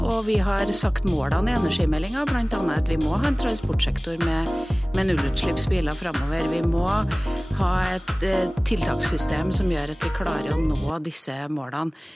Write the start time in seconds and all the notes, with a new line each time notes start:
0.00 F2
0.10 open hi-hat
0.35 kick
0.58 G#3 A#3 D#4 F4, open hi-hat
0.83 kick
1.07 C2, open hi-hat
1.31 G#3 A#3 D#4 G4, kick
1.55 F2 G#3 A#3 D#4 G4, open hi-hat
1.80 C2, kick
2.04 open hi-hat
2.28 kick, clap
2.51 A#3 C4 D#4 G4, open hi-hat
2.77 kick
2.91 G1
3.01 G1, open hi-hat
3.15 C2
3.25 kick, clap
3.39 A#3 C4 D#4 F4
3.49 open hi-hat
3.63 G1
3.73 kick
3.87 C2
3.98 open hi-hat
4.21 kick, clap
4.45 A#3 C4 D#4 F4, open hi-hat
4.70 kick
4.94 A#1, open hi-hat
5.09 C2
5.18 A#3 C4 D#4 G4, kick, clap
5.42 A#1 A#3 C4 D#4 G4, open hi-hat
5.57 G1
5.67 C2, kick
5.91 open hi-hat
6.15 kick, clap
6.38 A#3 C4 D#4 G4, open hi-hat
6.64 kick
6.78 G1
6.88 G1, open hi-hat
7.02 C2
7.12 kick, clap
7.26 A#3 C4 D#4 F4
7.36 open hi-hat
7.50 G1
7.61 kick
7.75 C2
7.84 clap, open hi-hat
8.09 kick, clap
8.33 A#3 C4 D#4 F4, open hi-hat
8.57 kick
8.81 G1 A#3 C4 D#4 F4, open hi-hat
9.05 kick, clap
9.19 A#3 C4 D#4 C5
9.30 C2, open hi-hat
9.54 F2, kick, closed hi-hat, crash
9.68 closed hi-hat
9.78 open hi-hat
9.92 closed hi-hat
10.02 A#4, kick, clap, closed hi-hat
10.26 G#3 A#3 D#4 G4, open hi-hat
10.41 closed hi-hat
10.51 C5, kick, closed hi-hat
10.65 F1
10.75 C2, open hi-hat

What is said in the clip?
Og vi har sagt målene i energimeldinga, bl.a. at vi må ha en transportsektor med, med nullutslippsbiler framover. Vi må ha et eh, tiltakssystem som gjør at vi klarer å nå disse målene.